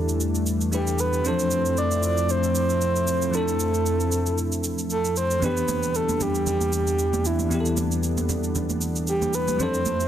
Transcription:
Already playing: E2 E3 G3 A3 D4 E4 G4 A4
0.09 shaker
0.21 shaker
0.35 shaker
0.47 shaker
0.61 shaker
0.71 G3 D4 E4 G4 B4, shaker
0.87 shaker
0.99 B4, shaker
1.13 shaker
1.22 F2 E3 F3 C4 D4 E4 C5, shaker
1.28 F3 A4
1.39 shaker
1.51 shaker
1.65 shaker
1.77 D5, shaker
1.91 shaker
2.03 D5, shaker
2.17 shaker
2.29 C5, shaker
2.44 shaker
2.55 C5, shaker
2.70 shaker
2.81 shaker
2.96 shaker
3.08 shaker
3.22 shaker
3.31 F3 C4 D4 A4, shaker
3.37 A4
3.48 shaker
3.60 shaker
3.74 shaker
3.86 shaker
4.00 shaker
4.12 shaker
4.26 shaker
4.38 shaker
4.52 shaker
4.64 shaker
4.78 shaker
4.90 A4, shaker
5.05 shaker
5.16 C5, shaker
5.31 shaker
5.40 E2 E3 G3 B3 D4 B4, low conga, shaker
5.46 G4
5.57 shaker
5.68 high conga, shaker
5.83 shaker
5.95 A4, shaker
6.09 high conga, shaker
6.20 G4, low conga, shaker
6.35 shaker
6.47 G4, low conga, shaker
6.61 high conga, shaker
6.73 G4, shaker
6.87 shaker
6.99 shaker
7.13 high conga, shaker
7.25 E4, shaker
7.39 high conga, shaker
7.48 E3 B3 D4, low conga, shaker
7.54 G4
7.60 A4
7.66 shaker
7.77 high conga, shaker
7.92 shaker
8.03 shaker
8.17 high conga, shaker
8.29 low conga, shaker
8.44 shaker
8.55 low conga, shaker
8.70 high conga, shaker
8.81 shaker
8.96 shaker
9.07 G4, shaker
9.22 high conga, shaker
9.34 B4, shaker
9.48 high conga, shaker
9.57 F2 F3 A3 C4 D4 E4 C5, low conga, shaker
9.63 A4
9.74 shaker
9.86 high conga, shaker
10.00 shaker

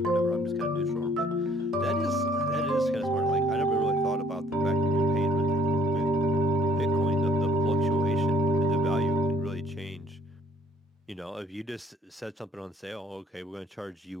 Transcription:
Already playing: G2 F4
0.05 F3 C5 C6
0.19 F4
0.33 A#3
0.48 F4
0.61 D3 D5 D6
0.76 F4
0.89 A#3
1.03 F4
1.17 F3 E5 E6
1.31 F4
1.46 A#3
1.60 F4
1.73 G2 D5 D6
1.80 D5 D6
1.87 A#3 D5 D6
1.93 D5 D6
2.00 D5 D6
2.06 C4 D5 D6
2.13 D5 D6
2.20 A#3 D5 D6
2.25 D5 D6
2.33 D5 D6
2.37 D3 D5 D6
2.46 D5 D6
2.52 A#3 D5 D6
2.59 D5 D6
2.68 C4 C5 C6
2.86 A#3
3.02 G2 G4 G5
3.11 G4 G5
3.17 D3 G4 G5
3.23 G4 G5
3.29 G5
3.34 G4 G5
3.39 C4 G4 G5
3.49 G4 G5
3.55 A#3 G4 G5
3.61 G5
3.65 G4 G5
3.73 D3 G4 G5
3.80 G4 G5
3.89 G4 G5
3.95 A#3 G4 G5
4.03 G4 G5
4.14 C4
4.33 A#3
4.52 G2 D3 A#3 D4 G4 D5 A#5
4.59 G2 D3 A#3 D4 G4 D5 A#5
4.66 A#3 D4 G4 D5 A#5
4.72 G2 D3 G4 D5 A#5
4.76 A#3 D4
4.80 G2 D3 D4 G4 D5 A#5
4.86 A#3 G4 A#5
4.91 G2 D3 A#3 D4 D5
4.95 G4 A#5
4.99 D3 A#3 D4 G4 D5 A#5
5.04 G2 D4 D5 A#5
5.09 D3 A#3 G4
5.14 G2 D4 G4 D5 A#5
5.19 D3 A#3 D5 A#5
5.23 G2 D4 G4
5.28 D3 A#3 G4 D5 A#5
5.32 G2 D4 A#5
5.37 D3 A#3 D4 G4 D5
5.43 G2 A#3 G4 A#5
5.48 D3 A#3 D4 G4 D5 A#5
5.54 G2 D4 D5 A#5
5.59 D3 A#3 G4
5.63 G2 D4 G4 D5 A#5
5.68 D3 A#3 D5 A#5
5.73 G2 A#3 D4 G4
5.78 D3 D4 G4 D5 A#5
5.84 G2 D3 A#3 G4 D5 A#5
5.90 A#3 D4 D5 A#5
5.94 G2 D3 D4 G4
5.99 A#3 G4 D5 A#5
6.05 G2 D3 A#3 D4 G4 D5 A#5
6.14 G2 D3 A#3 D4 G4 D5 A#5
6.21 G2 D3 A#3 D4 G4 D5 A#5
6.28 D4 G4 D5 A#5
6.32 G2 D3 A#3 G4 A#5
6.37 A#3 D4 D5 A#5
6.41 G2 D3 D4 G4 D5
6.47 A#3 G4 D5 A#5
6.52 G2 D3 A#3 D4 G4 A#5
6.59 D3 D4 D5 A#5
6.63 G2 A#3 G4 D5
6.69 D3 A#3 D4 G4 A#5
6.74 G2 D4 G4 D5 A#5
6.79 G2 D3 A#3 D5 A#5
6.84 D3 A#3 D4 G4
6.89 G2 G4 D5 A#5
6.94 D3 A#3 D4 D5 A#5
6.99 G2 D4 G4
7.03 A#3 G4 D5 A#5
7.08 D3 D4 A#5
7.12 G2 A#3 G4 D5
7.16 D3 A#3 D4 D5 A#5
7.21 G2 D4 G4 A#5
7.27 D3 A#3 G4 D5
7.31 G2 D4 D5 A#5
7.35 D3 A#3 G4 A#5
7.40 G2 A#3 D4 G4 D5
7.46 D3 D4 G4 D5 A#5
7.52 G2 D3 A#3 D5 A#5
7.56 D4 G4
7.60 G2 A#3 G4 D5 A#5
7.65 D3 A#3 D4 A#5
7.71 G2 D3 D4 G4 D5 A#5
7.76 A#3 G4 D5
7.81 G2 D3 A#3 D4 A#5
7.85 G4 D5 A#5
7.91 G2 D3 A#3 D4 G4 D5
7.95 D4 G4 A#5
8.00 G2 D3 A#3 D5 A#5
8.05 A#3 D4 G4 D5 A#5
8.13 G2 D3 A#3 D4 G4 D5 A#5
8.21 G2 D3 A#3 D4 G4 D5 A#5
8.28 D3 A#3 D4 G4 D5 A#5
8.34 G2 G4 A#5
8.39 D3 A#3 D4 G4 D5 A#5
8.45 G2 A#3 D4 D5
8.50 G2 D3 G4 A#5
8.54 A#3 D4 G4 D5 A#5
8.61 D3 A#3 G4 D5 A#5
8.65 G2 D4
8.69 D3 A#3 D4 G4 D5 A#5
8.75 G2 D5 A#5
8.79 D3 A#3 D4 G4
8.83 G2 G4 D5 A#5
8.88 D3 A#3 D4 A#5
8.93 G2 G4 D5
8.97 D3 A#3 D4 A#5
9.01 A#3 G4 D5
9.06 G2 D3 D4 D5 A#5
9.11 A#3 G4 A#5
9.16 G2 D3 D4 G4 D5 A#5
9.20 A#3 G4 D5

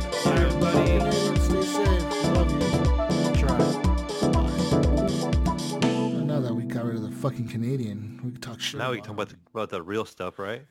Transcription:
Already playing: D4 D5
0.01 closed hi-hat
0.12 B4, open hi-hat
0.25 D3 G3 A3 C4 F4, closed hi-hat, high conga
0.37 F4, kick, closed hi-hat
0.50 closed hi-hat
0.61 C5, open hi-hat, high conga
0.74 D3 G3 A3 C4 F4, closed hi-hat, low conga
0.86 C5, kick, closed hi-hat
1.00 F5, closed hi-hat
1.11 open hi-hat, high conga
1.25 C4, closed hi-hat
1.36 kick, closed hi-hat
1.49 F4, closed hi-hat, high conga
1.62 open hi-hat
1.74 G#4, closed hi-hat
1.86 E4, kick, closed hi-hat, high conga
1.99 closed hi-hat
2.11 G#4, open hi-hat
2.23 D3 F3 G#3 B3 E4, closed hi-hat, high conga
2.35 E4, kick, closed hi-hat
2.49 closed hi-hat
2.60 B4, open hi-hat, high conga
2.73 D3 F3 G#3 B3 E4, closed hi-hat, low conga
2.85 B4, kick, closed hi-hat
2.99 E5
3.09 D3 F3 G#3 B3 E4, open hi-hat, high conga
3.23 B3, closed hi-hat
3.35 kick, closed hi-hat
3.48 E4, closed hi-hat, high conga
3.59 D3 F3 G#3 B3 E4, open hi-hat
3.73 G#4, closed hi-hat
3.84 E4, kick, closed hi-hat, high conga
3.98 closed hi-hat
4.09 G#4, open hi-hat
4.22 D3 F3 G#3 B3 E4, closed hi-hat, high conga
4.33 E4, kick, closed hi-hat
4.47 open hi-hat
4.58 B4, open hi-hat, high conga
4.71 D3 F3 G#3 B3 E4, closed hi-hat, low conga
4.83 B4, kick, closed hi-hat
4.97 E5, closed hi-hat
5.07 open hi-hat, high conga
5.21 B3, closed hi-hat
5.33 kick, closed hi-hat
5.46 E4, closed hi-hat, high conga
5.58 open hi-hat
5.70 G#4, closed hi-hat
5.81 C3 G3 A3 B3 E4 A4, snare, open hi-hat

